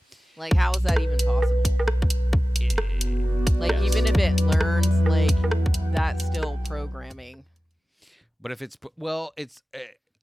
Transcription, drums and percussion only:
0.51 kick loud
0.74 closed hi-hat medium
0.89 kick loud
0.89 closed hi-hat soft
0.96 cross-stick loud
1.19 closed hi-hat medium
1.42 low woodblock soft
1.65 kick medium
1.65 closed hi-hat medium
1.79 low woodblock soft
1.88 cross-stick loud
2.02 kick loud
2.10 closed hi-hat medium
2.33 kick loud
2.56 closed hi-hat medium
2.70 closed hi-hat soft
2.78 cross-stick loud
3.01 closed hi-hat medium
3.47 kick loud
3.47 closed hi-hat medium
3.69 cross-stick loud
3.92 closed hi-hat medium
4.07 closed hi-hat soft
4.15 kick loud
4.38 closed hi-hat medium
4.52 kick loud
4.52 closed hi-hat soft
4.61 cross-stick loud
4.83 closed hi-hat medium
5.06 low woodblock soft
5.28 kick medium
5.28 closed hi-hat medium
5.44 low woodblock soft
5.51 cross-stick loud
5.66 kick loud
5.74 closed hi-hat medium
5.97 kick loud
6.20 closed hi-hat medium
6.35 closed hi-hat soft
6.43 cross-stick loud
6.66 closed hi-hat medium
7.10 kick loud
7.10 closed hi-hat medium
7.34 cross-stick loud
7.56 closed hi-hat medium
7.71 closed hi-hat soft

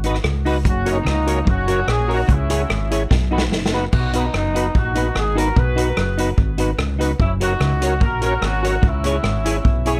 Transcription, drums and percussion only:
0.04 closed hi-hat medium
0.14 cross-stick medium
0.24 cross-stick loud
0.46 open hi-hat soft
0.65 kick loud
0.65 hi-hat pedal medium
0.86 closed hi-hat medium
1.06 cross-stick loud
1.27 closed hi-hat loud
1.47 kick loud
1.68 closed hi-hat medium
1.88 cross-stick loud
2.11 open hi-hat medium
2.29 kick loud
2.29 hi-hat pedal medium
2.50 closed hi-hat loud
2.70 cross-stick loud
2.91 closed hi-hat loud
3.11 kick loud
3.11 snare medium
3.38 snare medium
3.52 snare medium
3.66 snare medium
3.93 kick loud
3.93 crash medium
4.13 closed hi-hat medium
4.34 cross-stick loud
4.56 closed hi-hat medium
4.75 kick loud
4.95 closed hi-hat medium
5.16 cross-stick loud
5.38 closed hi-hat medium
5.56 kick loud
5.78 closed hi-hat medium
5.97 cross-stick loud
6.18 closed hi-hat loud
6.38 kick loud
6.58 closed hi-hat medium
6.79 cross-stick loud
7.01 closed hi-hat medium
7.20 kick loud
7.41 closed hi-hat medium
7.61 cross-stick loud
7.82 closed hi-hat loud
8.01 kick loud
8.22 closed hi-hat medium
8.42 cross-stick loud
8.64 closed hi-hat medium
8.83 kick loud
9.04 closed hi-hat medium
9.24 cross-stick loud
9.46 closed hi-hat loud
9.65 kick loud
9.86 closed hi-hat medium

